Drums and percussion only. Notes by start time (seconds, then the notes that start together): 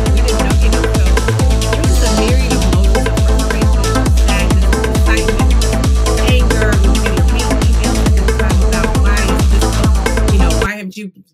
0.06 kick, closed hi-hat, ride
0.17 closed hi-hat
0.28 closed hi-hat, open hi-hat
0.39 closed hi-hat
0.50 kick, snare, closed hi-hat, ride
0.62 snare, closed hi-hat
0.73 open hi-hat
0.84 cross-stick, closed hi-hat
0.94 kick, snare, closed hi-hat, ride
1.06 snare, closed hi-hat
1.17 cross-stick, snare, closed hi-hat, open hi-hat
1.28 cross-stick, snare, closed hi-hat
1.39 kick, snare, closed hi-hat, ride
1.50 snare, closed hi-hat
1.62 closed hi-hat, open hi-hat
1.73 cross-stick, snare, closed hi-hat
1.84 kick, closed hi-hat, crash, ride
1.95 closed hi-hat
2.06 closed hi-hat, open hi-hat
2.17 closed hi-hat
2.28 kick, snare, closed hi-hat, ride
2.39 snare, closed hi-hat
2.50 closed hi-hat, open hi-hat
2.61 snare, closed hi-hat
2.73 kick, closed hi-hat, ride
2.84 closed hi-hat
2.95 cross-stick, closed hi-hat, open hi-hat
3.06 cross-stick, closed hi-hat
3.17 kick, snare, closed hi-hat, ride
3.28 snare, closed hi-hat
3.39 closed hi-hat, open hi-hat
3.50 cross-stick, snare, closed hi-hat
3.62 kick, closed hi-hat, ride
3.73 closed hi-hat
3.84 snare, closed hi-hat, open hi-hat
3.95 snare, closed hi-hat
4.06 kick, closed hi-hat, ride
4.17 snare, closed hi-hat
4.28 snare, open hi-hat
4.39 closed hi-hat
4.50 kick, closed hi-hat, ride
4.62 closed hi-hat
4.73 cross-stick, closed hi-hat, open hi-hat
4.84 cross-stick, closed hi-hat
4.95 kick, snare, closed hi-hat, ride
5.06 closed hi-hat
5.17 closed hi-hat, open hi-hat
5.28 cross-stick, snare, closed hi-hat
5.39 kick, closed hi-hat, ride
5.51 closed hi-hat
5.61 closed hi-hat, open hi-hat
5.72 closed hi-hat
5.84 kick, snare, closed hi-hat, ride
5.95 snare, closed hi-hat
6.06 closed hi-hat, open hi-hat
6.17 snare, closed hi-hat
6.27 kick, closed hi-hat, ride
6.39 closed hi-hat
6.50 cross-stick, closed hi-hat, open hi-hat
6.62 cross-stick
6.72 kick, snare, closed hi-hat, ride
6.84 snare, closed hi-hat
6.95 closed hi-hat, open hi-hat
7.06 cross-stick, snare, closed hi-hat
7.17 kick, closed hi-hat, ride
7.28 closed hi-hat
7.39 closed hi-hat, open hi-hat
7.51 closed hi-hat
7.62 kick, snare, closed hi-hat, ride
7.72 snare, closed hi-hat
7.84 closed hi-hat, open hi-hat
7.95 snare, closed hi-hat
8.06 kick, closed hi-hat, ride
8.17 closed hi-hat
8.28 cross-stick, closed hi-hat, open hi-hat
8.39 cross-stick, closed hi-hat
8.49 kick, snare, closed hi-hat, ride
8.62 closed hi-hat
8.72 closed hi-hat, open hi-hat
8.83 cross-stick, snare, closed hi-hat
8.95 kick, closed hi-hat, ride
9.06 closed hi-hat
9.17 closed hi-hat, open hi-hat
9.28 closed hi-hat
9.39 kick, snare, closed hi-hat, ride
9.50 snare, closed hi-hat
9.61 closed hi-hat, open hi-hat
9.73 snare, closed hi-hat
9.84 kick, closed hi-hat, ride
9.95 closed hi-hat
10.06 cross-stick, closed hi-hat, open hi-hat
10.17 cross-stick, closed hi-hat
10.28 kick, snare, closed hi-hat, ride
10.39 snare, closed hi-hat
10.50 closed hi-hat, open hi-hat
10.61 cross-stick, snare, closed hi-hat